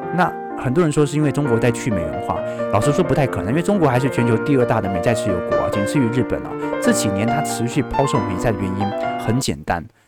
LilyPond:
<<
  \new Staff \with { instrumentName = "Grand piano" } { \time 3/4 \key bes \major \tempo 4 = 134 << { g'4 f'4 r4 | bes'4 d''16 ees''16 f''8 ees''8 d''8 | d''8 c''8 a'4. bes'16 c''16 | bes'4 d''8 f''16 d''16 ees''8 d''8 |
d''8 c''8 bes'4~ bes'16 a'16 bes'16 c''16 | \key g \dorian d''4 f''8 g''4 a''16 c'''16 | b''4. g''16 e''16 f''4 | } \\ { r2. | <d' f'>2. | <ees' f'>2. | <d' f'>2. |
<d' f'>2. | <d' g'>2. | <d' f'>2. | } >> }
  \new Staff \with { instrumentName = "Grand piano" } { \clef bass \time 3/4 \key bes \major f8 bes8 d'8 f'8 f8 <c' f'>8 | bes,8 bes8 bes,8 bes8 bes,8 bes8 | f,8 f8 f,8 f8 f,8 f8 | bes,8 bes8 bes,8 bes8 bes,8 bes8 |
d8 d'8 d8 d'8 d8 d'8 | \key g \dorian bes,8 bes8 bes,8 bes8 bes,8 bes8 | b,8 b8 b,8 b8 b,8 b8 | }
>>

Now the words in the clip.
那很多人说是因为中国在去美元化，老实说不太可能，因为中国还是全球第二大的美债持有国啊，仅次于日本啊。这几年它持续抛售美债的原因很简单，